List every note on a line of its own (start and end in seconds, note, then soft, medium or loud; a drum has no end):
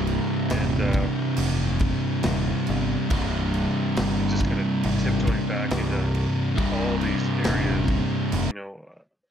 0.00 0.18 C1 loud
0.00 0.95 C2 medium
0.00 0.92 G2 loud
0.00 0.91 C3 loud
0.07 crash medium
0.50 1.04 D#1 loud
0.50 snare loud
0.50 crash medium
0.92 2.22 G2 medium
0.92 2.26 C3 medium
0.92 kick medium
0.92 crash medium
0.96 2.22 C2 medium
1.37 1.91 F1 loud
1.37 crash loud
1.79 kick loud
1.79 crash medium
2.22 2.51 D#1 medium
2.22 3.07 C2 medium
2.22 3.08 G2 medium
2.22 3.12 C3 medium
2.22 snare loud
2.22 crash medium
2.67 2.95 G1 loud
2.67 crash medium
3.08 3.65 C1 loud
3.08 4.42 C2 medium
3.08 4.38 G2 loud
3.08 kick loud
3.08 crash medium
3.12 4.39 C3 loud
3.54 crash medium
3.96 4.52 G1 loud
3.96 snare loud
3.96 crash medium
4.39 5.69 C2 medium
4.39 5.69 G2 medium
4.39 5.72 C3 medium
4.39 kick loud
4.39 crash medium
4.83 5.38 G#1 loud
4.83 crash loud
5.07 snare soft
5.27 kick medium
5.27 crash medium
5.70 6.55 C2 medium
5.70 6.25 C2 medium
5.70 6.55 G2 medium
5.70 6.59 C3 loud
5.70 snare loud
5.70 crash medium
6.15 crash medium
6.56 7.12 C1 loud
6.56 7.89 C2 loud
6.56 7.86 G2 loud
6.56 7.85 C3 medium
6.56 kick loud
6.56 crash medium
7.01 crash medium
7.44 7.99 D#1 loud
7.44 snare loud
7.44 crash medium
7.86 8.51 C2 medium
7.86 8.51 G2 medium
7.86 8.51 C3 medium
7.86 kick medium
7.86 crash medium
8.32 8.51 F1 loud
8.32 crash loud